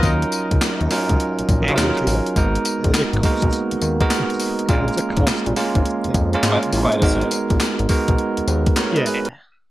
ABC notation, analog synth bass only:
X:1
M:4/4
L:1/16
Q:"Swing 16ths" 1/4=103
K:Ebm
V:1 name="Analog synth bass" clef=bass
E,,2 z D,, z E,, z D,, z B,,, B,,,2 E,, z =A,,, z | A,,,2 z B,,, z A,,, z C,, z E,, E,,2 z4 | B,,,2 z A,,, z B,,, z A,,, z F,, F,,2 A,, z =A,,, z | A,,,2 z B,,, z A,,, z C,, z E,, E,,2 z4 |]